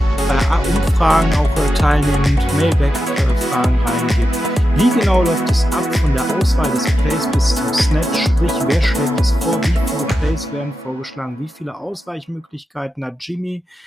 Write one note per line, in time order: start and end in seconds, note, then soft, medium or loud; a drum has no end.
0.00 0.16 F#1 loud
0.00 2.68 C#3 medium
0.00 2.68 F#3 medium
0.00 0.15 A3 loud
0.00 2.68 A3 medium
0.00 0.13 C#4 loud
0.00 0.15 C#4 medium
0.00 0.13 F#4 medium
0.00 0.15 F#4 medium
0.00 0.13 A4 loud
0.00 0.16 C#5 loud
0.17 0.50 F#1 medium
0.17 0.28 A3 medium
0.17 0.50 C#4 loud
0.17 0.28 C#4 medium
0.17 0.50 F#4 medium
0.17 0.28 F#4 medium
0.17 0.50 G#4 loud
0.17 0.29 C#5 medium
0.17 open hi-hat loud
0.30 closed hi-hat medium
0.40 0.51 A3 medium
0.40 0.51 C#4 medium
0.40 0.52 F#4 medium
0.40 0.52 C#5 medium
0.40 kick loud
0.40 clap loud
0.40 closed hi-hat medium
0.53 0.85 F#1 medium
0.53 0.84 C#4 medium
0.53 0.84 F#4 medium
0.53 0.84 B4 loud
0.53 cross-stick medium
0.53 closed hi-hat soft
0.64 open hi-hat loud
0.75 0.86 A3 medium
0.75 0.86 C#4 medium
0.75 0.86 F#4 medium
0.75 0.86 C#5 loud
0.75 closed hi-hat medium
0.87 1.20 F#1 loud
0.87 1.19 C#4 medium
0.87 1.19 F#4 medium
0.87 1.19 A4 loud
0.87 kick loud
0.87 closed hi-hat medium
1.10 1.20 A3 medium
1.10 1.21 C#4 medium
1.10 1.21 F#4 medium
1.10 1.21 C#5 loud
1.10 open hi-hat loud
1.22 1.54 F#1 loud
1.22 1.40 C#4 loud
1.22 1.40 F#4 loud
1.22 1.40 C#5 loud
1.22 closed hi-hat soft
1.33 kick loud
1.33 clap loud
1.33 closed hi-hat medium
1.44 1.61 A3 medium
1.44 1.61 C#4 medium
1.44 1.62 F#4 medium
1.44 1.62 C#5 medium
1.44 closed hi-hat soft
1.56 1.77 F#1 loud
1.56 1.77 C#4 medium
1.56 1.77 F#4 medium
1.56 1.77 G#4 loud
1.56 open hi-hat loud
1.68 closed hi-hat soft
1.79 2.00 F#1 loud
1.79 2.00 A3 medium
1.79 2.00 C#4 medium
1.79 1.98 C#4 loud
1.79 1.98 F#4 medium
1.79 2.00 F#4 medium
1.79 1.98 A4 loud
1.79 2.00 C#5 medium
1.79 kick loud
1.79 closed hi-hat medium
1.91 closed hi-hat soft
2.03 2.35 F#1 medium
2.03 2.34 C#4 loud
2.03 2.34 F#4 medium
2.03 2.34 G#4 loud
2.03 open hi-hat loud
2.13 2.24 A3 medium
2.13 2.24 C#4 medium
2.13 2.25 F#4 medium
2.13 2.25 C#5 medium
2.13 closed hi-hat medium
2.25 kick loud
2.25 clap loud
2.25 closed hi-hat medium
2.36 2.70 F#2 loud
2.36 2.47 A3 medium
2.36 2.47 C#4 medium
2.36 2.69 C#4 medium
2.36 2.69 F#4 medium
2.36 2.48 F#4 medium
2.36 2.69 B4 loud
2.36 2.48 F#5 loud
2.36 cross-stick medium
2.36 closed hi-hat soft
2.49 open hi-hat loud
2.60 closed hi-hat soft
2.72 6.37 E3 medium
2.72 6.37 G#3 medium
2.72 10.06 B3 medium
2.72 3.04 B3 medium
2.72 3.04 E4 medium
2.72 3.04 G#4 loud
2.72 kick loud
2.72 closed hi-hat medium
2.72 cabasa soft
2.94 3.05 G#3 medium
2.94 3.05 B3 medium
2.94 3.05 E4 medium
2.94 3.06 B4 medium
2.94 open hi-hat loud
2.94 cabasa medium
3.06 3.25 B3 loud
3.06 3.25 E4 medium
3.06 3.25 C#5 loud
3.06 closed hi-hat medium
3.06 cabasa soft
3.18 kick loud
3.18 clap loud
3.18 closed hi-hat medium
3.18 cabasa soft
3.29 3.46 G#3 loud
3.29 3.46 B3 medium
3.29 3.46 E4 medium
3.29 3.46 B4 loud
3.29 closed hi-hat soft
3.41 3.61 B3 medium
3.41 3.61 E4 medium
3.41 3.61 F#4 loud
3.41 open hi-hat loud
3.41 cabasa medium
3.53 closed hi-hat soft
3.53 cabasa soft
3.63 3.84 G#3 medium
3.63 3.82 B3 loud
3.63 3.84 B3 medium
3.63 3.85 E4 medium
3.63 3.82 E4 medium
3.63 3.82 G#4 loud
3.63 3.85 B4 loud
3.63 kick loud
3.63 closed hi-hat medium
3.63 cabasa soft
3.86 3.97 G#3 medium
3.86 3.97 B3 medium
3.86 4.19 B3 loud
3.86 3.98 E4 medium
3.86 4.19 E4 medium
3.86 4.19 F#4 loud
3.86 3.98 B4 medium
3.86 open hi-hat loud
3.86 cabasa medium
3.99 closed hi-hat medium
3.99 cabasa soft
4.10 4.20 G#3 medium
4.10 4.21 B3 medium
4.10 4.21 E4 medium
4.10 4.21 B4 medium
4.10 kick loud
4.10 clap loud
4.10 closed hi-hat medium
4.10 cabasa soft
4.22 4.54 B3 medium
4.22 4.54 E4 medium
4.22 4.54 B4 loud
4.22 cross-stick medium
4.22 closed hi-hat soft
4.33 open hi-hat loud
4.33 cabasa medium
4.44 4.55 G#3 medium
4.44 4.55 B3 medium
4.44 4.55 E4 medium
4.44 4.56 B4 loud
4.44 closed hi-hat medium
4.44 cabasa soft
4.56 4.88 B3 medium
4.56 4.88 E4 medium
4.56 4.88 G#4 loud
4.56 kick loud
4.56 closed hi-hat medium
4.56 cabasa soft
4.79 4.90 G#3 medium
4.79 4.90 B3 medium
4.79 4.90 E4 medium
4.79 4.90 B4 loud
4.79 open hi-hat loud
4.79 cabasa medium
4.91 5.09 B3 loud
4.91 5.09 E4 medium
4.91 5.09 C#5 loud
4.91 closed hi-hat medium
4.91 cabasa soft
5.02 kick loud
5.02 clap loud
5.02 closed hi-hat medium
5.02 cabasa soft
5.13 5.30 G#3 medium
5.13 5.31 B3 medium
5.13 5.31 E4 medium
5.13 5.31 B4 loud
5.13 closed hi-hat soft
5.26 5.46 B3 medium
5.26 5.46 E4 medium
5.26 5.46 F#4 loud
5.26 open hi-hat loud
5.26 cabasa medium
5.37 closed hi-hat medium
5.37 cabasa soft
5.48 5.69 G#3 medium
5.48 5.67 B3 loud
5.48 5.69 B3 medium
5.48 5.69 E4 medium
5.48 5.67 E4 loud
5.48 5.67 G#4 loud
5.48 5.69 B4 loud
5.48 kick loud
5.48 closed hi-hat medium
5.48 cabasa soft
5.71 5.82 G#3 medium
5.71 6.04 B3 loud
5.71 5.82 B3 medium
5.71 6.04 E4 medium
5.71 5.82 E4 medium
5.71 6.04 F#4 loud
5.71 5.83 B4 medium
5.71 open hi-hat loud
5.71 cabasa medium
5.83 closed hi-hat medium
5.83 cabasa soft
5.94 6.05 G#3 medium
5.94 6.05 B3 medium
5.94 6.05 E4 medium
5.94 6.06 B4 medium
5.94 kick loud
5.94 clap loud
5.94 closed hi-hat medium
5.94 cabasa soft
6.06 6.38 B3 medium
6.06 6.38 E4 medium
6.06 6.38 B4 loud
6.06 cross-stick medium
6.06 closed hi-hat soft
6.18 open hi-hat loud
6.18 cabasa medium
6.29 6.39 G#3 medium
6.29 6.40 B3 medium
6.29 6.40 E4 medium
6.29 6.40 B4 loud
6.29 closed hi-hat medium
6.29 cabasa soft
6.41 10.07 C#3 medium
6.41 8.24 A3 medium
6.41 6.73 A3 medium
6.41 6.73 B3 medium
6.41 6.73 C#4 medium
6.41 6.73 E4 medium
6.41 6.73 B4 loud
6.41 kick loud
6.41 closed hi-hat medium
6.41 cabasa soft
6.64 6.74 A3 medium
6.64 6.74 C#4 medium
6.64 6.75 E4 medium
6.64 6.75 B4 loud
6.64 open hi-hat loud
6.64 cabasa medium
6.76 6.94 A3 loud
6.76 6.94 B3 medium
6.76 6.94 C#4 medium
6.76 6.94 E4 medium
6.76 6.94 E5 loud
6.76 closed hi-hat medium
6.76 cabasa soft
6.87 kick loud
6.87 clap loud
6.87 closed hi-hat medium
6.87 cabasa soft
6.98 7.15 A3 loud
6.98 7.15 C#4 medium
6.98 7.15 E4 medium
6.98 7.16 B4 medium
6.98 closed hi-hat soft
7.10 7.31 A3 medium
7.10 7.31 B3 medium
7.10 7.31 C#4 medium
7.10 7.31 E4 medium
7.10 7.31 A4 loud
7.10 open hi-hat loud
7.10 cabasa medium
7.22 closed hi-hat medium
7.22 cabasa soft
7.33 7.53 A3 medium
7.33 7.52 A3 loud
7.33 7.52 B3 loud
7.33 7.54 C#4 medium
7.33 7.52 C#4 medium
7.33 7.52 E4 medium
7.33 7.54 E4 medium
7.33 7.52 B4 loud
7.33 7.54 B4 medium
7.33 kick loud
7.33 closed hi-hat medium
7.33 cabasa soft
7.56 7.67 A3 medium
7.56 7.88 A3 loud
7.56 7.88 B3 medium
7.56 7.88 C#4 medium
7.56 7.67 C#4 medium
7.56 7.88 E4 medium
7.56 7.67 E4 medium
7.56 7.88 A4 loud
7.56 7.67 B4 medium
7.56 open hi-hat loud
7.56 cabasa medium
7.68 closed hi-hat medium
7.68 cabasa soft
7.79 7.90 A3 medium
7.79 7.90 C#4 medium
7.79 7.90 E4 medium
7.79 7.90 B4 medium
7.79 kick loud
7.79 clap loud
7.79 closed hi-hat medium
7.79 cabasa soft
7.91 8.23 A3 medium
7.91 8.23 B3 medium
7.91 8.23 C#4 medium
7.91 8.23 E4 medium
7.91 8.23 C#5 loud
7.91 cross-stick medium
7.91 closed hi-hat soft
8.03 open hi-hat loud
8.03 cabasa medium
8.13 8.24 A3 loud
8.13 8.24 C#4 medium
8.13 8.25 E4 medium
8.13 8.25 B4 medium
8.13 closed hi-hat medium
8.13 cabasa soft
8.26 8.58 A3 loud
8.26 8.58 B3 medium
8.26 8.58 C#4 medium
8.26 8.58 E4 medium
8.26 8.58 B4 loud
8.26 kick loud
8.26 closed hi-hat medium
8.26 cabasa soft
8.37 closed hi-hat soft
8.48 8.59 A3 medium
8.48 8.59 C#4 medium
8.48 8.59 E4 medium
8.48 8.59 B4 medium
8.48 open hi-hat loud
8.48 cabasa medium
8.60 8.79 A3 loud
8.60 8.79 B3 medium
8.60 8.79 C#4 medium
8.60 8.79 E4 medium
8.60 8.79 E5 loud
8.60 closed hi-hat medium
8.60 cabasa soft
8.72 kick loud
8.72 clap loud
8.72 closed hi-hat medium
8.72 cabasa soft
8.83 9.00 A3 loud
8.83 9.00 C#4 medium
8.83 9.00 E4 medium
8.83 9.00 B4 loud
8.83 cross-stick medium
8.83 closed hi-hat soft
8.95 9.15 A3 medium
8.95 9.15 B3 medium
8.95 9.15 C#4 medium
8.95 9.15 E4 medium
8.95 9.15 A4 medium
8.95 open hi-hat loud
8.95 cabasa medium
9.07 closed hi-hat medium
9.07 cabasa soft
9.17 9.38 A3 loud
9.17 9.36 A3 loud
9.17 9.36 B3 medium
9.17 9.38 C#4 medium
9.17 9.36 C#4 medium
9.17 9.36 E4 medium
9.17 9.38 E4 medium
9.17 9.36 B4 loud
9.17 9.39 B4 loud
9.17 kick loud
9.17 closed hi-hat medium
9.17 cabasa soft
9.41 9.73 A3 loud
9.41 9.73 B3 medium
9.41 9.73 C#4 medium
9.41 9.73 E4 medium
9.41 9.73 A4 loud
9.41 open hi-hat loud
9.41 cabasa medium
9.52 9.63 A3 medium
9.52 9.63 C#4 medium
9.52 9.63 E4 medium
9.52 9.63 B4 medium
9.52 closed hi-hat medium
9.52 cabasa soft
9.64 kick loud
9.64 clap loud
9.64 closed hi-hat medium
9.64 cabasa soft
9.75 9.86 A3 loud
9.75 10.08 A3 medium
9.75 10.08 B3 medium
9.75 9.86 C#4 medium
9.75 10.08 C#4 medium
9.75 10.08 E4 medium
9.75 9.86 E4 medium
9.75 10.08 C#5 loud
9.75 9.86 E5 loud
9.75 cross-stick medium
9.75 closed hi-hat soft
9.87 open hi-hat loud
9.87 cabasa medium
9.99 closed hi-hat medium
9.99 cabasa soft
10.09 10.32 A1 loud
10.09 10.32 A2 medium
10.09 10.27 A3 medium
10.09 10.32 A3 medium
10.09 10.28 A3 medium
10.09 10.32 B3 medium
10.09 10.28 B3 medium
10.09 10.27 C#4 medium
10.09 10.32 C#4 medium
10.09 10.28 C#4 medium
10.09 10.28 E4 medium
10.09 10.32 E4 medium
10.09 10.28 E4 medium
10.09 10.28 B4 loud
10.09 10.29 B4 medium
10.09 kick loud
10.09 clap medium
10.09 floor tom loud